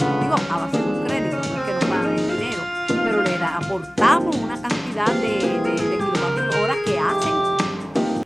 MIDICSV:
0, 0, Header, 1, 6, 480
1, 0, Start_track
1, 0, Tempo, 722892
1, 722, Time_signature, 4, 2, 24, 8
1, 5465, End_track
2, 0, Start_track
2, 0, Title_t, "Tenor saxophone"
2, 0, Program_c, 0, 66
2, 4, Note_on_c, 0, 59, 92
2, 239, Note_on_c, 0, 61, 92
2, 249, Note_off_c, 0, 59, 0
2, 475, Note_off_c, 0, 61, 0
2, 479, Note_on_c, 0, 62, 89
2, 723, Note_on_c, 0, 63, 89
2, 733, Note_off_c, 0, 62, 0
2, 881, Note_on_c, 0, 61, 83
2, 891, Note_off_c, 0, 63, 0
2, 1042, Note_on_c, 0, 60, 88
2, 1052, Note_off_c, 0, 61, 0
2, 1205, Note_on_c, 0, 61, 88
2, 1215, Note_off_c, 0, 60, 0
2, 1363, Note_on_c, 0, 63, 86
2, 1373, Note_off_c, 0, 61, 0
2, 1519, Note_on_c, 0, 65, 99
2, 1529, Note_off_c, 0, 63, 0
2, 2721, Note_off_c, 0, 65, 0
2, 3366, Note_on_c, 0, 65, 85
2, 3607, Note_on_c, 0, 68, 89
2, 3617, Note_off_c, 0, 65, 0
2, 3750, Note_on_c, 0, 70, 90
2, 3760, Note_off_c, 0, 68, 0
2, 3846, Note_on_c, 0, 68, 100
2, 3856, Note_off_c, 0, 70, 0
2, 3985, Note_on_c, 0, 67, 85
2, 3995, Note_off_c, 0, 68, 0
2, 4087, Note_on_c, 0, 70, 93
2, 4097, Note_off_c, 0, 67, 0
2, 4230, Note_on_c, 0, 72, 103
2, 4240, Note_off_c, 0, 70, 0
2, 4327, Note_off_c, 0, 72, 0
2, 4331, Note_on_c, 0, 70, 94
2, 4469, Note_on_c, 0, 68, 85
2, 4479, Note_off_c, 0, 70, 0
2, 4707, Note_on_c, 0, 67, 85
2, 4717, Note_off_c, 0, 68, 0
2, 5184, Note_off_c, 0, 67, 0
2, 5465, End_track
3, 0, Start_track
3, 0, Title_t, "Upright piano"
3, 0, Program_c, 1, 0
3, 0, Note_on_c, 1, 50, 70
3, 2, Note_on_c, 1, 56, 61
3, 5, Note_on_c, 1, 59, 63
3, 5, Note_on_c, 1, 61, 64
3, 10, Note_on_c, 1, 65, 74
3, 180, Note_off_c, 1, 50, 0
3, 182, Note_off_c, 1, 56, 0
3, 183, Note_off_c, 1, 59, 0
3, 183, Note_off_c, 1, 61, 0
3, 185, Note_off_c, 1, 65, 0
3, 484, Note_on_c, 1, 48, 63
3, 487, Note_on_c, 1, 52, 46
3, 488, Note_on_c, 1, 58, 53
3, 490, Note_on_c, 1, 51, 55
3, 491, Note_on_c, 1, 68, 68
3, 528, Note_on_c, 1, 53, 57
3, 534, Note_off_c, 1, 52, 0
3, 834, Note_off_c, 1, 48, 0
3, 836, Note_off_c, 1, 58, 0
3, 837, Note_off_c, 1, 51, 0
3, 838, Note_off_c, 1, 68, 0
3, 856, Note_off_c, 1, 53, 0
3, 1202, Note_on_c, 1, 48, 65
3, 1204, Note_on_c, 1, 53, 57
3, 1208, Note_on_c, 1, 58, 58
3, 1209, Note_on_c, 1, 63, 57
3, 1212, Note_on_c, 1, 66, 60
3, 1255, Note_on_c, 1, 68, 70
3, 1257, Note_off_c, 1, 66, 0
3, 1553, Note_off_c, 1, 48, 0
3, 1554, Note_off_c, 1, 53, 0
3, 1556, Note_off_c, 1, 58, 0
3, 1557, Note_off_c, 1, 63, 0
3, 1580, Note_off_c, 1, 68, 0
3, 1919, Note_on_c, 1, 48, 73
3, 1921, Note_on_c, 1, 53, 62
3, 1924, Note_on_c, 1, 58, 60
3, 1924, Note_on_c, 1, 63, 60
3, 1927, Note_on_c, 1, 65, 73
3, 2100, Note_off_c, 1, 48, 0
3, 2101, Note_off_c, 1, 53, 0
3, 2102, Note_off_c, 1, 58, 0
3, 2103, Note_off_c, 1, 63, 0
3, 2104, Note_off_c, 1, 65, 0
3, 2639, Note_on_c, 1, 48, 72
3, 2642, Note_on_c, 1, 53, 67
3, 2644, Note_on_c, 1, 58, 67
3, 2647, Note_on_c, 1, 63, 66
3, 2648, Note_on_c, 1, 67, 77
3, 2992, Note_off_c, 1, 48, 0
3, 2994, Note_off_c, 1, 53, 0
3, 2994, Note_off_c, 1, 58, 0
3, 2996, Note_off_c, 1, 63, 0
3, 2996, Note_off_c, 1, 67, 0
3, 3358, Note_on_c, 1, 53, 66
3, 3362, Note_on_c, 1, 56, 62
3, 3364, Note_on_c, 1, 58, 65
3, 3366, Note_on_c, 1, 60, 59
3, 3366, Note_on_c, 1, 67, 75
3, 3593, Note_off_c, 1, 56, 0
3, 3594, Note_off_c, 1, 58, 0
3, 3596, Note_off_c, 1, 60, 0
3, 3598, Note_off_c, 1, 67, 0
3, 3601, Note_on_c, 1, 52, 73
3, 3603, Note_on_c, 1, 56, 62
3, 3604, Note_on_c, 1, 58, 70
3, 3606, Note_on_c, 1, 60, 60
3, 3608, Note_on_c, 1, 67, 77
3, 3897, Note_off_c, 1, 52, 0
3, 3898, Note_off_c, 1, 56, 0
3, 3899, Note_off_c, 1, 58, 0
3, 3900, Note_off_c, 1, 60, 0
3, 3901, Note_off_c, 1, 67, 0
3, 4040, Note_off_c, 1, 53, 0
3, 5278, Note_on_c, 1, 48, 85
3, 5279, Note_on_c, 1, 53, 79
3, 5283, Note_on_c, 1, 58, 79
3, 5285, Note_on_c, 1, 63, 76
3, 5286, Note_on_c, 1, 67, 91
3, 5460, Note_off_c, 1, 48, 0
3, 5460, Note_off_c, 1, 53, 0
3, 5462, Note_off_c, 1, 58, 0
3, 5463, Note_off_c, 1, 63, 0
3, 5463, Note_off_c, 1, 67, 0
3, 5465, End_track
4, 0, Start_track
4, 0, Title_t, "Upright bass"
4, 0, Program_c, 2, 32
4, 0, Note_on_c, 2, 37, 95
4, 218, Note_off_c, 2, 37, 0
4, 241, Note_on_c, 2, 31, 90
4, 698, Note_off_c, 2, 31, 0
4, 721, Note_on_c, 2, 30, 99
4, 1177, Note_off_c, 2, 30, 0
4, 1203, Note_on_c, 2, 32, 82
4, 1659, Note_off_c, 2, 32, 0
4, 1685, Note_on_c, 2, 34, 85
4, 2140, Note_off_c, 2, 34, 0
4, 2163, Note_on_c, 2, 36, 89
4, 2619, Note_off_c, 2, 36, 0
4, 2639, Note_on_c, 2, 31, 110
4, 3097, Note_off_c, 2, 31, 0
4, 3123, Note_on_c, 2, 34, 87
4, 3579, Note_off_c, 2, 34, 0
4, 3603, Note_on_c, 2, 36, 95
4, 4059, Note_off_c, 2, 36, 0
4, 4084, Note_on_c, 2, 37, 88
4, 4443, Note_off_c, 2, 37, 0
4, 4559, Note_on_c, 2, 29, 94
4, 5016, Note_off_c, 2, 29, 0
4, 5043, Note_on_c, 2, 31, 96
4, 5465, Note_off_c, 2, 31, 0
4, 5465, End_track
5, 0, Start_track
5, 0, Title_t, "Muted upright bass strokes"
5, 4462, Note_on_c, 9, 29, 48
5, 4529, Note_off_c, 9, 29, 0
5, 5465, End_track
6, 0, Start_track
6, 0, Title_t, "Drums"
6, 2, Note_on_c, 9, 82, 48
6, 8, Note_on_c, 9, 36, 89
6, 68, Note_off_c, 9, 82, 0
6, 75, Note_off_c, 9, 36, 0
6, 142, Note_on_c, 9, 36, 100
6, 142, Note_on_c, 9, 63, 53
6, 142, Note_on_c, 9, 82, 39
6, 208, Note_off_c, 9, 63, 0
6, 208, Note_off_c, 9, 82, 0
6, 209, Note_off_c, 9, 36, 0
6, 241, Note_on_c, 9, 82, 65
6, 246, Note_on_c, 9, 38, 100
6, 248, Note_on_c, 9, 42, 83
6, 308, Note_off_c, 9, 82, 0
6, 312, Note_off_c, 9, 38, 0
6, 314, Note_off_c, 9, 42, 0
6, 382, Note_on_c, 9, 82, 42
6, 448, Note_off_c, 9, 82, 0
6, 479, Note_on_c, 9, 64, 64
6, 479, Note_on_c, 9, 82, 46
6, 490, Note_on_c, 9, 42, 69
6, 546, Note_off_c, 9, 64, 0
6, 546, Note_off_c, 9, 82, 0
6, 557, Note_off_c, 9, 42, 0
6, 626, Note_on_c, 9, 82, 36
6, 693, Note_off_c, 9, 82, 0
6, 721, Note_on_c, 9, 36, 91
6, 722, Note_on_c, 9, 42, 78
6, 722, Note_on_c, 9, 82, 68
6, 787, Note_off_c, 9, 36, 0
6, 788, Note_off_c, 9, 42, 0
6, 788, Note_off_c, 9, 82, 0
6, 868, Note_on_c, 9, 82, 49
6, 935, Note_off_c, 9, 82, 0
6, 951, Note_on_c, 9, 42, 90
6, 965, Note_on_c, 9, 63, 49
6, 965, Note_on_c, 9, 82, 45
6, 971, Note_on_c, 9, 36, 80
6, 1017, Note_off_c, 9, 42, 0
6, 1031, Note_off_c, 9, 63, 0
6, 1031, Note_off_c, 9, 82, 0
6, 1037, Note_off_c, 9, 36, 0
6, 1103, Note_on_c, 9, 82, 52
6, 1169, Note_off_c, 9, 82, 0
6, 1201, Note_on_c, 9, 42, 81
6, 1204, Note_on_c, 9, 82, 60
6, 1208, Note_on_c, 9, 38, 113
6, 1268, Note_off_c, 9, 42, 0
6, 1270, Note_off_c, 9, 82, 0
6, 1275, Note_off_c, 9, 38, 0
6, 1340, Note_on_c, 9, 82, 46
6, 1407, Note_off_c, 9, 82, 0
6, 1438, Note_on_c, 9, 64, 54
6, 1438, Note_on_c, 9, 82, 38
6, 1445, Note_on_c, 9, 46, 53
6, 1505, Note_off_c, 9, 64, 0
6, 1505, Note_off_c, 9, 82, 0
6, 1511, Note_off_c, 9, 46, 0
6, 1582, Note_on_c, 9, 36, 91
6, 1582, Note_on_c, 9, 82, 46
6, 1648, Note_off_c, 9, 36, 0
6, 1648, Note_off_c, 9, 82, 0
6, 1672, Note_on_c, 9, 42, 81
6, 1685, Note_on_c, 9, 82, 55
6, 1738, Note_off_c, 9, 42, 0
6, 1752, Note_off_c, 9, 82, 0
6, 1825, Note_on_c, 9, 82, 38
6, 1891, Note_off_c, 9, 82, 0
6, 1915, Note_on_c, 9, 42, 90
6, 1927, Note_on_c, 9, 82, 47
6, 1928, Note_on_c, 9, 36, 91
6, 1982, Note_off_c, 9, 42, 0
6, 1994, Note_off_c, 9, 36, 0
6, 1994, Note_off_c, 9, 82, 0
6, 2066, Note_on_c, 9, 63, 60
6, 2066, Note_on_c, 9, 82, 42
6, 2133, Note_off_c, 9, 63, 0
6, 2133, Note_off_c, 9, 82, 0
6, 2165, Note_on_c, 9, 38, 92
6, 2165, Note_on_c, 9, 82, 63
6, 2167, Note_on_c, 9, 42, 84
6, 2231, Note_off_c, 9, 38, 0
6, 2231, Note_off_c, 9, 82, 0
6, 2234, Note_off_c, 9, 42, 0
6, 2303, Note_on_c, 9, 82, 42
6, 2370, Note_off_c, 9, 82, 0
6, 2397, Note_on_c, 9, 36, 102
6, 2401, Note_on_c, 9, 64, 62
6, 2401, Note_on_c, 9, 82, 51
6, 2409, Note_on_c, 9, 42, 69
6, 2463, Note_off_c, 9, 36, 0
6, 2467, Note_off_c, 9, 64, 0
6, 2467, Note_off_c, 9, 82, 0
6, 2475, Note_off_c, 9, 42, 0
6, 2548, Note_on_c, 9, 82, 38
6, 2614, Note_off_c, 9, 82, 0
6, 2640, Note_on_c, 9, 36, 89
6, 2640, Note_on_c, 9, 42, 76
6, 2641, Note_on_c, 9, 82, 70
6, 2706, Note_off_c, 9, 36, 0
6, 2706, Note_off_c, 9, 42, 0
6, 2708, Note_off_c, 9, 82, 0
6, 2787, Note_on_c, 9, 82, 45
6, 2854, Note_off_c, 9, 82, 0
6, 2871, Note_on_c, 9, 42, 82
6, 2885, Note_on_c, 9, 63, 48
6, 2885, Note_on_c, 9, 82, 47
6, 2890, Note_on_c, 9, 36, 88
6, 2937, Note_off_c, 9, 42, 0
6, 2952, Note_off_c, 9, 63, 0
6, 2952, Note_off_c, 9, 82, 0
6, 2957, Note_off_c, 9, 36, 0
6, 3024, Note_on_c, 9, 82, 50
6, 3091, Note_off_c, 9, 82, 0
6, 3119, Note_on_c, 9, 42, 80
6, 3126, Note_on_c, 9, 38, 110
6, 3128, Note_on_c, 9, 82, 57
6, 3186, Note_off_c, 9, 42, 0
6, 3193, Note_off_c, 9, 38, 0
6, 3194, Note_off_c, 9, 82, 0
6, 3262, Note_on_c, 9, 82, 46
6, 3328, Note_off_c, 9, 82, 0
6, 3359, Note_on_c, 9, 64, 54
6, 3359, Note_on_c, 9, 82, 40
6, 3363, Note_on_c, 9, 46, 54
6, 3425, Note_off_c, 9, 64, 0
6, 3425, Note_off_c, 9, 82, 0
6, 3429, Note_off_c, 9, 46, 0
6, 3500, Note_on_c, 9, 36, 90
6, 3501, Note_on_c, 9, 82, 48
6, 3566, Note_off_c, 9, 36, 0
6, 3567, Note_off_c, 9, 82, 0
6, 3587, Note_on_c, 9, 42, 83
6, 3604, Note_on_c, 9, 82, 61
6, 3654, Note_off_c, 9, 42, 0
6, 3671, Note_off_c, 9, 82, 0
6, 3745, Note_on_c, 9, 82, 42
6, 3811, Note_off_c, 9, 82, 0
6, 3834, Note_on_c, 9, 42, 88
6, 3846, Note_on_c, 9, 36, 98
6, 3846, Note_on_c, 9, 82, 44
6, 3900, Note_off_c, 9, 42, 0
6, 3912, Note_off_c, 9, 36, 0
6, 3913, Note_off_c, 9, 82, 0
6, 3979, Note_on_c, 9, 36, 96
6, 3987, Note_on_c, 9, 63, 57
6, 3987, Note_on_c, 9, 82, 44
6, 4046, Note_off_c, 9, 36, 0
6, 4053, Note_off_c, 9, 63, 0
6, 4053, Note_off_c, 9, 82, 0
6, 4082, Note_on_c, 9, 38, 95
6, 4085, Note_on_c, 9, 42, 92
6, 4085, Note_on_c, 9, 82, 68
6, 4149, Note_off_c, 9, 38, 0
6, 4151, Note_off_c, 9, 42, 0
6, 4152, Note_off_c, 9, 82, 0
6, 4223, Note_on_c, 9, 82, 46
6, 4290, Note_off_c, 9, 82, 0
6, 4319, Note_on_c, 9, 64, 69
6, 4319, Note_on_c, 9, 82, 50
6, 4327, Note_on_c, 9, 42, 75
6, 4386, Note_off_c, 9, 64, 0
6, 4386, Note_off_c, 9, 82, 0
6, 4394, Note_off_c, 9, 42, 0
6, 4464, Note_on_c, 9, 82, 37
6, 4530, Note_off_c, 9, 82, 0
6, 4558, Note_on_c, 9, 82, 66
6, 4559, Note_on_c, 9, 36, 89
6, 4559, Note_on_c, 9, 42, 81
6, 4624, Note_off_c, 9, 82, 0
6, 4626, Note_off_c, 9, 36, 0
6, 4626, Note_off_c, 9, 42, 0
6, 4706, Note_on_c, 9, 82, 49
6, 4773, Note_off_c, 9, 82, 0
6, 4791, Note_on_c, 9, 42, 91
6, 4804, Note_on_c, 9, 63, 47
6, 4804, Note_on_c, 9, 82, 45
6, 4809, Note_on_c, 9, 36, 83
6, 4858, Note_off_c, 9, 42, 0
6, 4871, Note_off_c, 9, 63, 0
6, 4871, Note_off_c, 9, 82, 0
6, 4876, Note_off_c, 9, 36, 0
6, 4944, Note_on_c, 9, 82, 51
6, 5010, Note_off_c, 9, 82, 0
6, 5037, Note_on_c, 9, 42, 79
6, 5044, Note_on_c, 9, 38, 115
6, 5045, Note_on_c, 9, 82, 59
6, 5104, Note_off_c, 9, 42, 0
6, 5111, Note_off_c, 9, 38, 0
6, 5111, Note_off_c, 9, 82, 0
6, 5180, Note_on_c, 9, 82, 49
6, 5247, Note_off_c, 9, 82, 0
6, 5280, Note_on_c, 9, 64, 59
6, 5280, Note_on_c, 9, 82, 43
6, 5282, Note_on_c, 9, 46, 55
6, 5346, Note_off_c, 9, 64, 0
6, 5346, Note_off_c, 9, 82, 0
6, 5349, Note_off_c, 9, 46, 0
6, 5419, Note_on_c, 9, 82, 49
6, 5420, Note_on_c, 9, 36, 94
6, 5465, Note_off_c, 9, 36, 0
6, 5465, Note_off_c, 9, 82, 0
6, 5465, End_track
0, 0, End_of_file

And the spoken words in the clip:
digo, a base de un crédito, no es que nos pagan en dinero, pero le aportamos una cantidad de, de, kilovatios hora que hacen